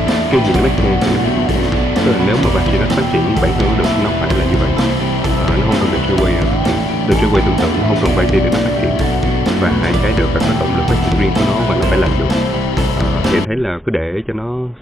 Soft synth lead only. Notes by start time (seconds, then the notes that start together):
Already playing: E5
0.32 G5
0.54 F#5
1.25 E5
1.47 D5
2.90 G5
3.38 F#5
3.84 E5
4.31 C5
6.17 E5
6.43 G5
7.12 A5
7.35 G5
7.60 F#5
7.83 E5
8.08 D5
8.77 E5
9.01 F#5
10.42 G5
10.88 F#5
11.37 E5
11.85 C5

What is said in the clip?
cái gì nó make sense thì nó make sense. Tức là nếu mà Vamchi nó phát triển bản thân nó được nó phải là như vậy. À, nó không cần The True Way để nó phát triển. The True Way tương tự nó không cần Vamchi để nó phát triển. Và Ừ. hai cái đều phải có động lực phát triển riêng của nó và nó phải làm được à, thì anh thấy là cứ để cho nó